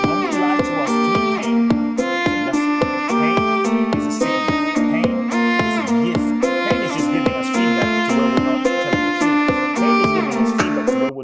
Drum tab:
SH |-x-x-x-x|-x-x-x-x|-x-x-x-x|-x-x-x-x|
CP |--------|--------|--------|--------|
BD |o-o-o-o-|o-o-o-o-|o-o-o-o-|o-o-o-o-|

SH |-x-x-x-x|
CP |------x-|
BD |o-o-o-o-|